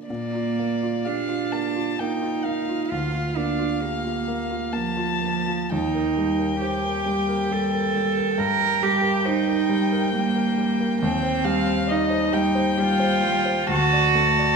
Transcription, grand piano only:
0.10 2.88 A#2 soft
0.35 0.73 F4 soft
0.59 0.96 A#3 soft
0.83 1.20 F4 soft
1.06 1.29 G4 soft
1.29 1.66 F4 soft
1.52 1.90 A#3 soft
1.76 2.13 F4 soft
2.00 2.37 A#3 soft
2.22 2.59 F4 soft
2.45 2.82 A#3 soft
2.69 2.91 F4 soft
2.91 5.67 D2 soft
3.15 3.50 F4 soft
3.37 3.72 A#3 soft
3.59 3.95 F4 soft
3.82 4.04 G4 soft
4.04 4.40 F4 soft
4.28 4.64 A#3 soft
4.51 4.87 F4 soft
4.73 5.11 A#3 soft
4.97 5.37 F4 soft
5.21 5.61 A#3 soft
5.48 5.72 F4 soft
5.72 8.35 D#2 medium
5.95 6.31 A#4 soft
6.17 6.53 G3 soft
6.39 6.74 A#4 soft
6.62 6.84 C5 soft
6.84 7.20 A#4 soft
7.06 7.42 G3 soft
7.29 7.65 A#4 soft
7.51 7.87 G3 soft
7.74 8.09 A#4 soft
7.96 8.30 G3 soft
8.17 8.39 A#4 soft
8.38 10.97 G2 medium
8.60 8.95 A#4 soft
8.82 9.17 G3 soft
9.02 9.38 A#4 soft
9.25 9.48 C5 soft
9.48 9.83 A#4 soft
9.69 10.05 G3 soft
9.92 10.27 A#4 medium
10.13 10.49 G3 soft
10.35 10.71 A#4 soft
10.57 10.93 G3 soft
10.80 11.02 A#4 soft
11.02 13.66 D#2 medium
11.23 11.57 C5 soft
11.45 11.79 G3 soft
11.66 12.01 C5 soft
11.87 12.10 D5 soft
12.10 12.46 C5 soft
12.33 12.69 G3 medium
12.55 12.91 C5 medium
12.78 13.14 G3 medium
13.00 13.37 C5 medium
13.24 13.61 G3 soft
13.45 13.69 C5 medium
13.68 14.56 D2 medium
13.93 14.30 D5 medium
14.15 14.53 A3 medium
14.39 14.56 D5 medium

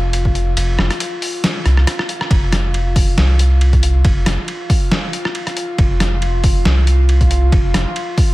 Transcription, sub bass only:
0.00 0.55 F1 loud
0.57 0.77 F1 loud
0.78 0.89 F1 medium
1.65 1.85 C2 medium
2.31 3.16 F1 loud
3.18 4.03 C2 loud
4.05 4.25 F1 loud
4.26 4.37 F1 medium
5.78 6.64 F1 loud
6.65 7.51 C2 loud
7.52 7.73 F1 loud
7.74 7.85 F1 medium

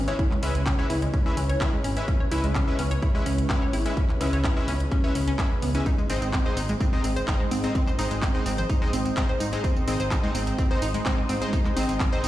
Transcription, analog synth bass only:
0.00 0.14 G#1 medium
0.43 0.52 C#2 loud
0.55 0.73 C#2 medium
0.90 1.08 C#2 medium
1.37 1.55 C#2 loud
1.84 2.02 G#1 medium
2.31 2.41 C#2 medium
2.44 2.62 C#2 medium
2.79 2.97 C#2 medium
3.26 3.44 C#2 loud
3.73 3.91 G#1 medium
4.21 4.30 C#2 loud
4.33 4.50 C#2 medium
4.68 4.86 C#2 medium
5.15 5.33 C#2 medium
5.62 5.80 C#2 medium
6.10 6.19 G#1 medium
6.22 6.40 G#1 medium
6.57 6.75 G#1 medium
7.04 7.22 G#1 loud
7.51 7.69 G#2 medium
7.99 8.08 G#1 loud
8.11 8.28 G#1 medium
8.46 8.64 G#1 medium
8.93 9.11 G#1 loud
9.40 9.58 G#2 medium
9.88 9.97 G#1 medium
10.00 10.18 G#1 medium
10.35 10.53 G#1 medium
10.82 11.00 G#1 loud
11.29 11.47 G#2 medium
11.77 11.86 G#1 loud
11.89 12.06 G#1 medium
12.24 12.27 G#1 medium

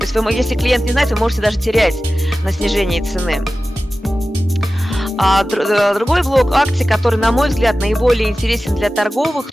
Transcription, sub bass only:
0.01 0.21 F1 loud
0.30 1.38 C2 medium
1.46 1.65 C2 loud
1.74 1.94 G1 medium
2.03 2.53 D#2 medium
2.61 3.69 F1 loud
3.76 3.96 F1 loud
4.05 4.24 A1 medium
4.34 4.84 F2 medium
4.92 5.02 A1 loud
6.07 6.27 D2 loud
6.36 6.55 A1 loud
6.65 7.15 F2 medium
7.23 8.30 A#1 loud
8.38 8.57 A#1 loud
8.67 8.77 D2 loud

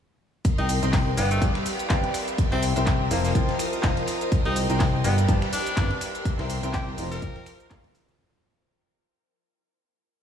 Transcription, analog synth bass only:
0.59 0.80 C2 loud
0.83 1.15 C2 medium
1.18 1.40 G1 loud
1.42 1.56 G1 medium
1.90 2.05 G1 medium
2.52 2.74 C2 loud
2.76 3.09 C2 medium
3.11 3.33 F1 loud
3.35 3.50 F1 medium
3.84 3.98 F1 loud
4.46 4.67 C2 loud
4.70 5.02 C2 loud
5.05 5.27 G1 loud
5.29 5.43 G1 medium
5.77 5.92 G1 loud
6.39 6.61 C2 loud
6.63 6.96 C2 loud
6.98 7.20 F1 loud
7.22 7.37 F1 medium
7.71 7.85 A#1 loud

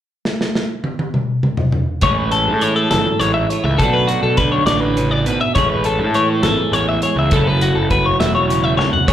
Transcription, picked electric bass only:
2.02 2.49 A1 medium
2.47 2.94 A2 medium
2.92 3.04 G#1 medium
3.20 3.45 A1 medium
3.64 3.77 C#2 medium
3.79 4.16 B1 medium
4.23 4.60 B1 medium
4.67 5.26 A1 medium
5.26 5.39 G#1 medium
5.56 6.00 A1 medium
5.99 6.44 A2 medium
6.43 6.56 G#1 medium
6.72 6.97 A1 medium
7.16 7.29 C#2 medium
7.32 7.69 F#1 loud
7.75 8.13 F#1 medium
8.20 8.78 E1 medium
8.78 8.91 G#1 medium
9.09 9.13 A1 medium

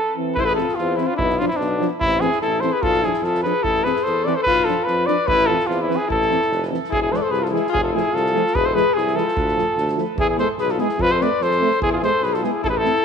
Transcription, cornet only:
0.00 0.16 A4 medium
0.35 0.42 B4 medium
0.41 0.47 C5 medium
0.45 0.54 B4 loud
0.55 0.77 A4 medium
0.75 0.98 F4 medium
0.96 1.08 E4 medium
1.07 1.16 F4 medium
1.17 1.40 E4 medium
1.39 1.47 F4 medium
1.48 1.58 E4 medium
1.56 1.89 D4 medium
2.00 2.22 E4 loud
2.21 2.41 G#4 medium
2.41 2.62 A4 medium
2.61 2.75 C5 medium
2.73 2.84 B4 medium
2.83 3.07 A4 loud
3.05 3.26 G#4 medium
3.24 3.42 A4 medium
3.43 3.65 B4 medium
3.63 3.85 A4 loud
3.84 4.05 B4 medium
4.03 4.26 C5 medium
4.25 4.37 D5 medium
4.35 4.42 C5 medium
4.43 4.66 B4 loud
4.65 4.86 A4 medium
4.84 5.08 B4 medium
5.07 5.29 D5 medium
5.27 5.48 B4 loud
5.46 5.68 A4 medium
5.67 5.83 F4 medium
5.81 5.98 E4 medium
5.96 6.09 G#4 medium
6.11 6.67 A4 medium
6.92 7.01 G#4 medium
7.02 7.14 G#4 medium
7.12 7.18 C5 medium
7.17 7.24 D5 medium
7.23 7.33 C5 medium
7.31 7.45 B4 medium
7.43 7.53 A4 medium
7.53 7.72 G#4 medium
7.72 7.82 G#4 loud
7.84 7.97 A4 medium
7.95 8.16 G#4 medium
8.15 8.56 A4 medium
8.55 8.67 B4 loud
8.66 8.76 C5 medium
8.75 8.95 B4 medium
8.94 9.17 G#4 medium
9.16 9.97 A4 medium
10.20 10.29 G#4 loud
10.30 10.38 G#4 medium
10.39 10.48 C5 medium
10.60 10.72 B4 medium
10.71 10.82 A4 medium
10.80 11.03 G#4 medium
11.02 11.13 B4 loud
11.12 11.24 C5 medium
11.22 11.44 D5 medium
11.43 11.82 C5 loud
11.82 11.91 G#4 loud
11.92 11.99 F4 medium
11.92 11.95 G#4 medium
11.98 12.02 G#4 medium
12.03 12.25 C5 medium
12.24 12.35 B4 medium
12.34 12.45 A4 medium
12.44 12.64 G#4 medium
12.64 12.70 A4 medium
12.69 12.79 B4 medium
12.78 13.05 A4 loud

